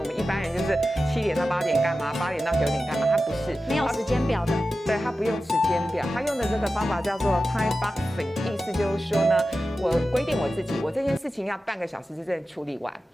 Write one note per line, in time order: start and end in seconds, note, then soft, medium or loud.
0.05 0.18 B4 medium
0.18 0.80 E1 medium
0.18 0.39 C#3 medium
0.18 0.39 E3 medium
0.18 0.39 G3 medium
0.18 0.39 A3 medium
0.18 0.39 C#4 medium
0.18 0.40 E4 medium
0.18 0.40 G4 medium
0.18 0.40 A4 medium
0.18 0.44 C#5 medium
0.44 0.57 D5 medium
0.57 0.68 C#3 medium
0.57 0.68 E3 medium
0.57 0.68 G3 medium
0.57 0.68 A3 medium
0.57 0.68 C#4 medium
0.57 0.68 E4 medium
0.57 0.69 G4 medium
0.57 0.69 A4 medium
0.57 0.81 E5 medium
0.83 0.97 F5 medium
0.96 1.58 D2 medium
0.96 1.17 D3 medium
0.96 1.17 A3 medium
0.96 1.17 C4 medium
0.96 1.18 F#4 medium
0.96 1.18 A4 medium
0.96 1.20 F#5 medium
1.22 1.36 A4 soft
1.34 1.46 D3 medium
1.34 1.46 A3 medium
1.34 1.46 C4 medium
1.34 1.46 F#4 medium
1.34 1.46 A4 medium
1.34 1.59 C5 medium
1.61 1.74 E5 medium
1.73 2.36 A1 medium
1.73 1.95 D3 medium
1.73 1.95 A3 medium
1.73 1.95 C4 medium
1.73 1.96 F#4 medium
1.73 1.96 A4 medium
1.73 1.98 F#5 medium
2.00 2.15 A4 medium
2.12 2.24 D3 medium
2.12 2.24 A3 medium
2.12 2.24 C4 medium
2.12 2.25 F#4 medium
2.12 2.25 A4 medium
2.12 2.37 C5 medium
2.39 2.53 E5 medium
2.51 3.14 D2 medium
2.51 2.73 D3 medium
2.51 2.73 A3 medium
2.51 2.73 C4 medium
2.51 2.74 F#4 medium
2.51 2.74 A4 medium
2.51 2.65 F#5 medium
2.67 2.80 G5 medium
2.80 2.91 F#5 medium
2.92 3.03 D3 medium
2.92 3.03 A3 medium
2.92 3.03 C4 medium
2.92 3.03 F#4 medium
2.92 3.03 A4 medium
2.92 3.16 E5 medium
3.18 3.32 D5 medium
3.31 3.93 A1 medium
3.31 3.52 D3 medium
3.31 3.52 A3 medium
3.31 3.52 C4 medium
3.31 3.52 F#4 medium
3.31 3.52 A4 medium
3.31 3.54 C5 medium
3.55 3.69 E4 soft
3.69 3.80 D3 medium
3.69 3.80 A3 medium
3.69 3.81 C4 medium
3.69 3.81 F#4 medium
3.69 3.93 A4 medium
3.69 3.81 A4 medium
3.94 4.08 C5 loud
4.08 4.70 A1 medium
4.08 4.29 C#3 medium
4.08 4.30 E3 medium
4.08 4.30 G3 medium
4.08 4.29 A3 medium
4.08 4.30 C#4 medium
4.08 4.30 E4 medium
4.08 4.29 G4 medium
4.08 4.31 A4 medium
4.08 4.32 C#5 medium
4.32 4.47 B4 medium
4.47 4.58 C#3 medium
4.47 4.58 E3 medium
4.47 4.58 G3 medium
4.47 4.58 A3 medium
4.47 4.58 C#4 medium
4.47 4.59 E4 medium
4.47 4.58 G4 medium
4.47 4.71 A4 medium
4.47 4.59 A4 loud
4.71 4.86 G#4 medium
4.85 5.48 E2 medium
4.85 5.06 C#3 medium
4.85 5.07 E3 medium
4.85 5.07 G3 medium
4.85 5.07 A3 medium
4.85 5.07 C#4 medium
4.85 5.07 E4 medium
4.85 5.25 G4 medium
4.85 5.07 G4 medium
4.85 5.07 A4 medium
5.25 5.36 C#3 medium
5.25 5.36 E3 medium
5.25 5.36 G3 medium
5.25 5.36 A3 medium
5.25 5.36 C#4 medium
5.25 5.37 E4 loud
5.25 5.36 G4 medium
5.25 5.37 A4 loud
5.50 5.64 A5 loud
5.63 6.26 F#1 medium
5.63 5.84 C#3 medium
5.63 5.85 E3 medium
5.63 5.84 F#3 medium
5.63 5.85 A#3 medium
5.63 5.84 C#4 medium
5.63 5.85 E4 medium
5.63 5.85 F#4 medium
5.63 5.85 A#4 medium
5.63 5.87 G5 medium
5.89 6.03 A#4 medium
6.03 6.14 C#3 medium
6.03 6.14 E3 medium
6.03 6.14 F#3 medium
6.03 6.14 A#3 medium
6.03 6.14 C#4 medium
6.03 6.14 E4 medium
6.03 6.14 F#4 medium
6.03 6.14 A#4 medium
6.03 6.27 C#5 medium
6.27 6.43 E5 medium
6.41 7.03 C#2 medium
6.41 6.62 C#3 medium
6.41 6.62 E3 medium
6.41 6.62 F#3 medium
6.41 6.62 A#3 medium
6.41 6.63 C#4 medium
6.41 6.63 E4 medium
6.41 6.62 F#4 medium
6.41 6.63 A#4 medium
6.41 6.65 F#5 medium
6.66 6.81 G5 loud
6.80 6.92 C#3 medium
6.80 6.92 E3 medium
6.80 6.91 F#3 medium
6.80 6.92 A#3 medium
6.80 6.91 C#4 medium
6.80 6.92 E4 medium
6.80 6.92 F#4 medium
6.80 6.92 A#4 medium
6.80 7.04 A#5 medium
7.04 7.19 B5 loud
7.20 7.82 B1 medium
7.20 7.40 B2 medium
7.20 7.41 F#3 medium
7.20 7.41 A3 medium
7.20 7.41 D4 medium
7.20 7.41 F#4 medium
7.20 7.41 B4 medium
7.20 7.43 A5 medium
7.45 7.58 G5 medium
7.58 7.70 B2 medium
7.58 7.70 F#3 medium
7.58 7.70 A3 medium
7.58 7.70 D4 medium
7.58 7.70 F#4 medium
7.58 7.70 B4 medium
7.58 7.71 A5 medium
7.71 7.83 B5 loud
7.84 7.96 G5 medium
7.96 8.59 F#2 medium
7.96 8.18 B2 medium
7.96 8.18 F#3 medium
7.96 8.18 A3 medium
7.96 8.19 D4 medium
7.96 8.19 F#4 medium
7.96 8.19 B4 medium
7.96 8.20 F#5 medium
8.20 8.35 A4 medium
8.36 8.47 B2 medium
8.36 8.47 F#3 medium
8.36 8.47 A3 medium
8.36 8.48 D4 medium
8.36 8.47 F#4 medium
8.36 8.48 B4 medium
8.36 8.59 C#5 medium
8.59 8.74 F#5 loud
8.74 9.37 E2 medium
8.74 8.95 E3 medium
8.74 8.95 B3 medium
8.74 8.96 D4 medium
8.74 8.96 G#4 medium
8.74 8.96 B4 medium
8.74 9.10 G#5 medium
9.13 9.25 E3 medium
9.13 9.24 B3 medium
9.13 9.25 D4 medium
9.13 9.25 G#4 medium
9.13 9.25 B4 loud
9.13 9.36 E5 medium
9.39 9.52 C#5 medium
9.52 9.85 C#2 medium
9.52 9.73 E3 medium
9.52 9.73 B3 medium
9.52 9.74 D4 medium
9.52 9.74 G#4 medium
9.52 9.74 B4 medium
9.52 9.75 D5 medium
9.77 9.91 F#4 medium
9.91 10.24 B1 medium
9.91 10.02 E3 medium
9.91 10.02 B3 medium
9.91 10.02 D4 medium
9.91 10.02 G#4 medium
9.91 10.15 B4 medium
9.91 10.03 B4 loud
10.16 10.30 D5 loud
10.29 10.91 A1 medium
10.29 10.51 C#3 medium
10.29 10.51 E3 medium
10.29 10.50 G3 medium
10.29 10.51 A3 medium
10.29 10.51 C#4 medium
10.29 10.51 E4 medium
10.29 10.51 G4 medium
10.29 10.51 A4 medium
10.29 11.17 C#5 medium
10.68 10.79 C#3 medium
10.68 10.79 E3 medium
10.68 10.79 G3 loud
10.68 10.79 A3 medium
10.68 10.79 C#4 medium
10.68 10.80 E4 medium
10.68 10.80 G4 medium
10.68 10.80 A4 loud
11.07 11.17 E1 medium
11.07 11.17 C#3 medium
11.07 11.17 E3 medium
11.07 11.17 G3 medium
11.07 11.17 A3 medium
11.07 11.17 C#4 medium
11.07 11.17 E4 medium
11.07 11.17 G4 medium
11.07 11.17 A4 medium